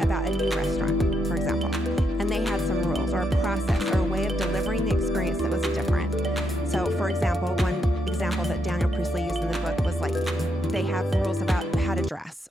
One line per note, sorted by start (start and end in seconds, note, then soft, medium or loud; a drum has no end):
0.00 0.72 G1 loud
0.00 5.84 D3 medium
0.00 5.84 G3 medium
0.00 5.84 B3 medium
0.00 12.09 D4 medium
0.00 5.84 E4 loud
0.00 0.10 E4 medium
0.00 12.09 D5 medium
0.00 kick loud
0.00 closed hi-hat medium
0.27 0.34 G4 medium
0.27 closed hi-hat medium
0.27 claves soft
0.31 closed hi-hat medium
0.31 claves soft
0.35 claves soft
0.39 0.46 B4 loud
0.39 closed hi-hat medium
0.39 claves medium
0.43 claves medium
0.48 claves medium
0.52 clap loud
0.52 closed hi-hat medium
0.64 0.71 B4 medium
0.64 open hi-hat medium
0.64 high tom medium
0.64 claves medium
0.76 1.02 G1 medium
0.88 0.98 E4 medium
0.88 closed hi-hat medium
0.88 high tom medium
1.00 1.26 E1 loud
1.00 1.07 G4 medium
1.00 kick loud
1.00 closed hi-hat medium
1.13 1.23 B4 medium
1.13 claves medium
1.25 1.44 G1 medium
1.25 open hi-hat medium
1.37 1.44 D5 loud
1.37 closed hi-hat medium
1.49 1.94 D2 medium
1.49 1.56 E4 medium
1.49 closed hi-hat medium
1.61 closed hi-hat soft
1.61 claves medium
1.74 1.84 E4 medium
1.74 clap loud
1.74 closed hi-hat soft
1.86 1.93 B4 medium
1.86 closed hi-hat medium
1.98 2.91 G1 loud
1.98 2.05 E4 medium
1.98 kick loud
1.98 closed hi-hat medium
1.98 claves medium
2.22 2.29 G4 medium
2.22 closed hi-hat soft
2.29 closed hi-hat medium
2.35 2.41 B4 loud
2.35 closed hi-hat medium
2.47 clap loud
2.47 closed hi-hat medium
2.47 claves soft
2.59 2.66 B4 medium
2.59 open hi-hat medium
2.59 high tom medium
2.65 high tom medium
2.71 high tom medium
2.77 high tom soft
2.83 2.94 E4 medium
2.83 closed hi-hat medium
2.83 high tom medium
2.96 3.70 B1 medium
2.96 3.02 G4 medium
2.96 closed hi-hat medium
2.96 claves medium
3.08 3.18 B4 medium
3.32 3.39 D5 loud
3.32 kick loud
3.32 closed hi-hat medium
3.32 claves medium
3.44 3.51 E4 medium
3.44 closed hi-hat medium
3.56 closed hi-hat soft
3.69 3.78 D1 loud
3.69 3.79 E4 medium
3.69 kick loud
3.69 clap medium
3.69 closed hi-hat soft
3.75 clap medium
3.81 3.88 B4 medium
3.81 clap medium
3.81 closed hi-hat medium
3.81 high tom medium
3.81 claves medium
3.87 clap loud
3.93 4.62 G1 loud
3.93 4.00 E4 medium
3.93 kick loud
3.93 closed hi-hat medium
4.17 4.24 G4 medium
4.17 closed hi-hat soft
4.23 closed hi-hat medium
4.30 4.36 B4 loud
4.30 closed hi-hat medium
4.30 claves medium
4.42 clap loud
4.42 closed hi-hat medium
4.54 4.61 B4 medium
4.54 open hi-hat soft
4.54 high tom medium
4.57 open hi-hat soft
4.60 open hi-hat medium
4.63 4.92 G1 medium
4.63 open hi-hat medium
4.63 claves medium
4.78 4.89 E4 medium
4.78 closed hi-hat medium
4.78 high tom medium
4.90 5.16 E1 medium
4.90 4.97 G4 medium
4.90 kick loud
4.90 closed hi-hat medium
5.03 5.13 B4 medium
5.15 5.34 G1 medium
5.15 5.19 E5 medium
5.15 open hi-hat medium
5.15 claves medium
5.27 5.34 G4 medium
5.27 closed hi-hat medium
5.39 5.84 D2 medium
5.39 5.43 E4 loud
5.39 closed hi-hat medium
5.52 5.56 B4 medium
5.52 closed hi-hat soft
5.64 5.74 G4 medium
5.64 clap loud
5.64 closed hi-hat soft
5.64 claves medium
5.76 5.83 D5 medium
5.76 closed hi-hat soft
5.79 closed hi-hat soft
5.82 closed hi-hat soft
5.85 12.09 D3 medium
5.85 9.74 F3 medium
5.85 9.74 A3 medium
5.85 7.81 F4 medium
5.85 closed hi-hat soft
5.88 6.82 D2 loud
5.88 5.95 F4 medium
5.88 kick loud
5.88 closed hi-hat medium
6.13 6.19 A4 medium
6.13 closed hi-hat soft
6.19 closed hi-hat medium
6.25 6.32 D5 loud
6.25 closed hi-hat medium
6.25 claves medium
6.37 clap loud
6.37 closed hi-hat medium
6.49 6.56 D5 medium
6.49 open hi-hat medium
6.74 6.84 F4 medium
6.74 closed hi-hat medium
6.74 high tom medium
6.74 claves medium
6.86 7.60 F2 medium
6.86 6.93 A4 medium
6.86 closed hi-hat medium
6.98 7.08 D5 medium
7.10 7.17 D5 medium
7.10 claves soft
7.22 7.29 F5 loud
7.22 kick loud
7.22 closed hi-hat medium
7.35 7.41 F4 medium
7.35 closed hi-hat medium
7.47 closed hi-hat soft
7.59 7.69 A1 loud
7.59 7.69 F4 medium
7.59 kick loud
7.59 clap loud
7.59 closed hi-hat soft
7.59 claves medium
7.71 7.78 D5 medium
7.71 high tom medium
7.83 8.52 D2 loud
7.83 7.90 F4 medium
7.83 kick loud
7.83 closed hi-hat medium
8.08 8.15 A4 medium
8.08 closed hi-hat soft
8.08 claves medium
8.14 closed hi-hat medium
8.20 8.27 D5 loud
8.20 closed hi-hat soft
8.32 clap loud
8.32 closed hi-hat medium
8.44 8.51 D5 medium
8.44 open hi-hat medium
8.44 high tom medium
8.44 claves medium
8.56 8.82 D2 medium
8.69 8.79 F4 medium
8.69 closed hi-hat medium
8.69 high tom loud
8.81 9.07 C2 loud
8.81 8.88 A4 medium
8.81 kick loud
8.81 closed hi-hat medium
8.93 9.03 D5 medium
8.93 claves medium
9.05 9.24 D2 medium
9.05 9.12 D5 medium
9.05 open hi-hat medium
9.17 9.24 F5 loud
9.17 closed hi-hat medium
9.29 9.74 A1 medium
9.29 9.36 F4 medium
9.29 closed hi-hat medium
9.36 claves medium
9.42 closed hi-hat soft
9.54 9.64 F4 medium
9.54 clap loud
9.54 closed hi-hat soft
9.66 9.73 D5 medium
9.66 closed hi-hat medium
9.78 10.72 E2 loud
9.78 12.09 G3 medium
9.78 11.72 B3 medium
9.78 9.85 E4 medium
9.78 kick loud
9.78 closed hi-hat medium
9.85 claves medium
10.03 10.10 G4 medium
10.03 closed hi-hat soft
10.09 closed hi-hat medium
10.13 10.22 B4 loud
10.13 closed hi-hat soft
10.15 closed hi-hat soft
10.17 closed hi-hat soft
10.21 closed hi-hat soft
10.24 clap loud
10.24 closed hi-hat soft
10.27 closed hi-hat medium
10.27 claves medium
10.29 closed hi-hat soft
10.39 10.46 B4 medium
10.39 open hi-hat medium
10.39 high tom medium
10.42 high tom medium
10.44 high tom medium
10.47 high tom soft
10.64 10.74 E4 medium
10.64 closed hi-hat medium
10.64 high tom loud
10.70 closed hi-hat medium
10.76 11.51 G2 medium
10.76 10.83 G4 medium
10.76 claves medium
10.88 10.98 B4 medium
11.00 11.07 B4 medium
11.12 11.19 D5 loud
11.12 kick loud
11.12 closed hi-hat medium
11.12 claves medium
11.25 11.32 E4 medium
11.25 closed hi-hat medium
11.37 closed hi-hat soft
11.49 11.59 B1 loud
11.49 11.59 E4 medium
11.49 kick loud
11.49 clap loud
11.49 closed hi-hat soft
11.61 11.68 B4 medium
11.61 closed hi-hat medium
11.61 claves medium
11.73 12.09 E2 loud
11.73 12.09 A3 medium
11.73 11.80 E4 medium
11.73 kick loud
11.73 closed hi-hat medium
11.73 high tom medium
11.98 12.05 G4 medium
11.98 closed hi-hat soft
12.04 closed hi-hat medium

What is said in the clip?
about a new restaurant, for example, and they had some rules or a process or a way of delivering the experience that was different. So, for example, one example that Daniel Priestley used in the book was like they have rules about how to dress